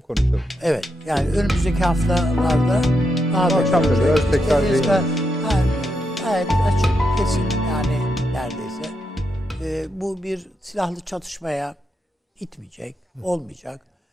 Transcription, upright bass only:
0.17 B1
1.17 F#1
2.01 A1
2.50 B1
2.84 B1
3.84 F#1
5.50 B1
6.50 F#1
7.35 A1
7.83 B1
8.17 B1
9.17 F#1
9.51 B1
9.84 F#1

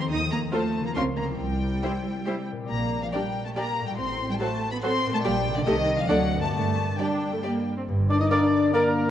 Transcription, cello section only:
0.00 C4
0.10 D#4
0.31 A#3
0.53 A3
0.85 A#3
0.96 C4
1.17 A#3
1.39 G3
2.70 A#3
3.03 F3
3.14 G3
3.45 A3
3.56 A#3
3.87 G3
3.98 C4
4.30 G3
4.40 A3
4.72 B3
4.82 C4
5.14 A3
5.24 G3
5.56 D3
5.66 D#3
5.98 F3
6.09 F#3
6.43 A3
6.54 A3
6.99 G3
7.88 G2

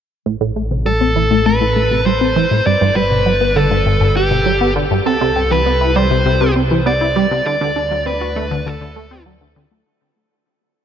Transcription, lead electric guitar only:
0.86 A4
1.46 B4
2.06 C5
2.67 D5
2.96 B4
3.56 A4
4.17 G4
5.06 A4
5.51 B4
5.97 C5
6.87 D5
7.47 D5
8.07 B4
8.67 A4

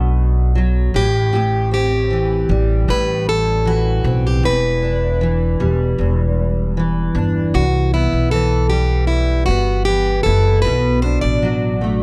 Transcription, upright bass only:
Already playing: B1
0.94 A1
2.49 A1
2.88 A1
4.04 B1
4.43 E1
5.60 E1
5.98 E1
7.15 G1
7.54 C2
8.12 B1
9.48 G1
10.26 F#1
10.65 B1
11.23 A1

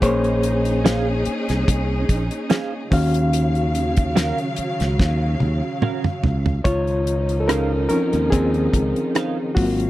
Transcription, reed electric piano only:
0.00 A#3 G#4 C5 C#5
2.91 D#3 C#4 F#4 F5
6.64 F4 C#5
7.40 A4
7.48 C#4 A#4
7.89 F3 C4 C#4 D#4 A#4
8.30 C4 G#4
9.55 F#3 A#3 C4 F4 F#4

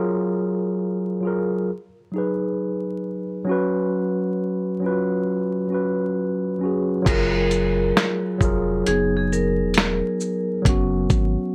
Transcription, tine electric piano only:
Already playing: F#3 F4 G#4 A#4
1.20 F#3 F4
1.25 G#4 A#4
2.12 F#3 D#4
2.16 G#4 B4
3.45 F#3 C#4
3.49 F#4 B4
4.80 F#3 C#4
4.84 F4 B4
4.91 F#4
5.68 F#3 C#4
5.72 F#4 B4
6.59 F#3 C#4
6.63 F#4 G#4
7.02 F#3 F4
7.07 G#4 A#4
8.38 F#3 F4
8.42 G#4 A#4
8.84 F#3 D#4
8.88 B3 G#4
10.62 F#3 B3
10.67 C#4 F#4

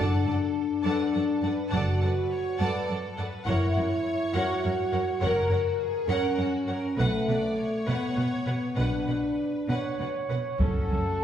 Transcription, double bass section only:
0.00 F#1
1.72 F#1
3.47 F#1
5.22 F#1
6.97 B1
8.77 B1
10.60 F#1
10.90 F#1

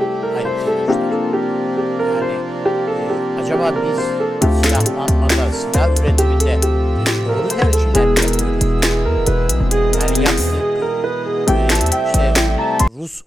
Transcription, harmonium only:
Already playing: C3 G3 A3 E4
0.89 F3 A#3 D4
4.42 A3
6.18 E5
7.95 B2 E3 G#3
9.71 D#5
11.48 C3 G3 A3 E4

